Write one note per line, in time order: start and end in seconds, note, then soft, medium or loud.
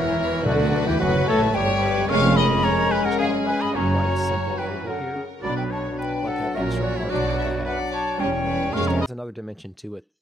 0.00 0.46 E1 medium
0.00 0.46 E2 medium
0.00 0.44 E3 medium
0.00 0.45 E3 medium
0.00 0.45 E4 medium
0.00 0.45 A#4 medium
0.00 0.17 C#5 medium
0.00 0.44 E5 medium
0.18 0.45 C#5 medium
0.45 0.86 D2 medium
0.45 1.24 B2 loud
0.45 0.87 D3 medium
0.45 0.86 D3 medium
0.45 0.89 D3 medium
0.45 0.86 D4 medium
0.45 0.86 F#4 medium
0.45 1.55 B4 medium
0.45 0.89 D5 medium
0.86 1.01 E2 medium
0.86 0.92 E3 medium
0.86 1.00 E3 medium
0.86 1.02 E3 medium
0.86 1.00 E4 medium
0.86 1.00 G4 medium
0.86 1.01 G4 medium
0.86 1.01 E5 medium
1.00 1.28 F#1 medium
1.00 1.28 F#2 medium
1.00 1.28 F#3 medium
1.00 1.27 F#3 medium
1.00 1.29 F#3 medium
1.00 1.28 F#4 medium
1.00 1.28 B4 medium
1.00 1.27 B4 medium
1.00 1.29 F#5 medium
1.27 1.55 A1 medium
1.27 1.55 A2 medium
1.27 1.54 A3 medium
1.27 1.55 A3 medium
1.27 1.57 A3 loud
1.27 1.41 A4 loud
1.27 1.40 C#5 medium
1.27 1.54 C#5 medium
1.27 1.56 A5 loud
1.55 2.08 G1 medium
1.55 2.08 G2 medium
1.55 2.09 G3 medium
1.55 2.10 G3 medium
1.55 2.09 G4 medium
1.55 1.82 C#5 medium
1.55 2.11 C#5 medium
1.55 2.09 C#5 medium
1.55 2.08 G5 loud
1.82 2.09 B4 medium
2.08 2.55 F1 loud
2.08 2.55 F2 loud
2.08 2.34 G#3 medium
2.08 3.15 G#3 medium
2.08 3.71 G#3 medium
2.08 2.34 C#4 medium
2.08 5.12 C#4 medium
2.08 3.16 C#4 medium
2.08 3.17 A#4 medium
2.08 2.36 F5 loud
2.08 2.39 F5 loud
2.08 2.37 C#6 loud
2.36 2.45 D#5 loud
2.36 2.66 D#5 loud
2.36 2.65 B5 loud
2.63 2.72 C#5 medium
2.63 2.93 C#5 loud
2.63 2.93 A#5 loud
2.91 3.06 B4 loud
2.91 3.05 B4 medium
2.91 3.07 G#5 loud
3.05 3.18 A#4 loud
3.05 3.19 A#4 medium
3.05 3.19 F#5 loud
3.19 3.74 G#3 medium
3.19 3.74 C#4 medium
3.19 3.31 G#4 medium
3.19 3.47 G#4 medium
3.19 3.74 G#4 medium
3.19 3.26 F5 loud
3.47 3.62 B4 medium
3.47 3.61 B4 medium
3.47 3.63 G#5 loud
3.61 3.77 D#5 medium
3.61 3.75 D#5 medium
3.61 3.74 B5 loud
3.74 4.21 F#1 medium
3.74 4.21 F#2 medium
3.74 4.01 F#3 medium
3.74 4.85 F#3 medium
3.74 5.13 F#3 medium
3.74 4.00 C#4 medium
3.74 4.85 C#4 medium
3.74 5.15 F#4 medium
3.74 4.57 C#5 medium
3.74 4.60 C#5 medium
3.74 4.57 A#5 medium
4.31 4.39 F#3 medium
4.58 4.86 E3 medium
4.58 4.89 B4 medium
4.58 4.86 B4 medium
4.58 4.65 G5 medium
4.87 4.95 D3 medium
4.87 5.00 F#3 soft
4.87 5.00 C#4 soft
4.87 5.43 A#4 medium
4.87 5.24 A#4 medium
4.87 5.23 F#5 medium
5.15 5.23 C#3 medium
5.42 5.90 B1 medium
5.42 5.90 B2 medium
5.42 5.69 F#3 medium
5.42 8.16 F#3 medium
5.42 8.22 F#3 medium
5.42 5.69 D4 medium
5.42 6.57 D4 medium
5.42 6.52 D4 medium
5.42 5.56 D5 medium
5.42 5.57 D5 medium
5.42 5.57 B5 medium
5.57 5.62 B4 medium
5.57 5.72 B4 medium
5.57 5.64 G5 medium
5.71 5.98 C#5 medium
5.71 5.99 C#5 medium
5.71 5.78 A5 medium
5.99 6.26 B4 medium
5.99 6.11 B4 medium
5.99 6.52 B4 medium
5.99 6.29 G5 medium
6.27 6.55 A4 medium
6.27 6.57 A4 medium
6.27 6.55 F#5 medium
6.55 7.02 A#1 medium
6.55 7.02 A#2 medium
6.55 6.81 F#3 medium
6.55 7.07 C#4 medium
6.55 6.81 C#4 soft
6.55 7.11 C#4 medium
6.55 6.82 A#4 medium
6.55 6.83 A#4 medium
6.55 7.10 C#5 medium
6.55 6.61 E5 medium
6.82 6.97 F#4 medium
6.82 6.98 F#4 medium
6.82 6.96 D5 medium
6.96 7.11 E4 medium
6.96 7.02 E4 medium
6.96 7.03 C#5 medium
7.10 7.57 B1 medium
7.10 7.57 B2 medium
7.10 7.37 F#3 medium
7.10 8.16 D4 medium
7.10 7.37 D4 medium
7.10 8.22 D4 medium
7.10 7.65 F#4 medium
7.10 7.65 D5 medium
7.10 7.39 D5 medium
7.39 7.47 E5 medium
7.65 7.73 B4 medium
7.65 7.78 B4 medium
7.65 8.19 D5 medium
7.65 7.92 F#5 medium
7.92 8.00 C#5 medium
7.92 8.19 C#5 medium
7.92 8.22 A5 medium
8.20 8.65 E1 medium
8.20 8.65 E2 medium
8.20 8.45 G3 medium
8.20 8.74 G3 medium
8.20 8.71 G3 medium
8.20 8.45 C#4 medium
8.20 8.70 C#4 medium
8.20 8.74 C#4 medium
8.20 8.75 C#5 medium
8.20 8.73 C#5 medium
8.20 8.29 C#5 medium
8.20 8.75 G5 medium
8.49 8.74 B4 medium
8.73 9.06 F1 medium
8.73 9.06 F2 medium
8.73 8.99 G#3 medium
8.73 9.06 G#3 medium
8.73 8.99 C#4 medium
8.73 9.06 C#4 medium
8.73 9.06 A#4 medium
8.73 8.89 F5 medium
8.73 8.87 F5 medium
8.73 8.89 C#6 loud
8.87 8.93 C#5 medium
8.87 9.00 C#5 medium
8.87 9.00 A#5 medium
9.00 9.06 D#5 medium
9.00 9.06 B5 medium